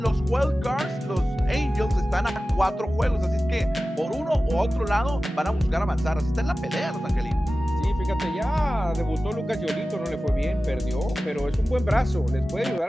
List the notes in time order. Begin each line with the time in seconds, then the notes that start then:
Already playing: F#3 B3
0.04 C#2 C#3 F#3 G#3 B3 F#4 G#4, kick, closed hi-hat
0.09 F#4
0.27 closed hi-hat
0.43 C#5, closed hi-hat
0.64 B1, closed hi-hat
0.80 G#3 B3 F#4 E5, clap, closed hi-hat
1.01 closed hi-hat
1.16 B1 F#5, kick, closed hi-hat
1.39 B1, kick
1.54 G#3 B3 F#4 G#5, closed hi-hat
1.75 closed hi-hat
1.91 A#1 G#5, kick, closed hi-hat
2.12 closed hi-hat
2.28 B1 G#3, clap, closed hi-hat
2.49 B1, kick, closed hi-hat
2.65 D#5, closed hi-hat
2.80 D#5
2.86 D2 E5
3.00 C#2 C#3 E3 F#3 A#3 C#4 A#4, kick, closed hi-hat
3.05 E4
3.12 F#4
3.23 closed hi-hat
3.39 closed hi-hat
3.60 B1, kick, closed hi-hat
3.76 F#3 A#3 E4, clap, closed hi-hat
3.97 closed hi-hat
4.13 B1, closed hi-hat
4.35 B1, kick
4.50 F#3 A#3 E4, closed hi-hat
4.71 closed hi-hat
4.87 A#1, closed hi-hat
5.09 closed hi-hat
5.24 F#3, clap, closed hi-hat
5.46 C#2, closed hi-hat
5.60 B1 B2 D#3 F#3 A#3 B3 D#4, kick, closed hi-hat
5.65 F#4
5.98 B2, closed hi-hat
6.20 closed hi-hat
6.35 G#5, closed hi-hat
6.57 C#2, closed hi-hat
6.72 F#3 A#3 D#4, clap, closed hi-hat
6.94 closed hi-hat
7.09 C#2, kick, closed hi-hat
7.31 C#2, kick
7.46 F#3 A#3 D#4 A#5, closed hi-hat
7.68 closed hi-hat
7.83 B1 A#5, kick, closed hi-hat
8.05 closed hi-hat
8.20 A#1 F#3, clap, closed hi-hat
8.42 A#1, closed hi-hat
8.56 G#1 G#2 D#3 F#3 G#3 B3 G#4 G#5, kick, closed hi-hat
8.61 F#4
8.95 G#2 F#5, closed hi-hat
9.16 closed hi-hat
9.32 D#5, closed hi-hat
9.53 A#1, closed hi-hat
9.69 F#3 B3 D#4, clap, closed hi-hat
9.90 closed hi-hat
10.06 A#1, closed hi-hat
10.28 A#1, kick
10.43 F#3 B3 D#4, closed hi-hat
10.64 closed hi-hat
10.80 G#1, closed hi-hat
10.91 closed hi-hat
11.01 closed hi-hat
11.09 closed hi-hat
11.17 F#3, clap, closed hi-hat
11.38 F#1, closed hi-hat
11.54 D2, kick, closed hi-hat
11.66 closed hi-hat
11.79 closed hi-hat
11.89 C#2 C#3 F#3 G#3 B3, kick, closed hi-hat
11.94 E4
12.00 F#4
12.12 closed hi-hat
12.28 E5, closed hi-hat
12.49 B1, closed hi-hat
12.65 G#3 B3 F#4, clap, closed hi-hat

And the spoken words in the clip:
los wild cards, los Angels están a cuatro juegos. Así es que por uno u otro lado van a buscar avanzar. Así está en la pelea los angelinos. Sí, fíjate, ya debutó Lucas Yolito, no le fue bien, perdió, pero es un buen brazo. Les puede ayudar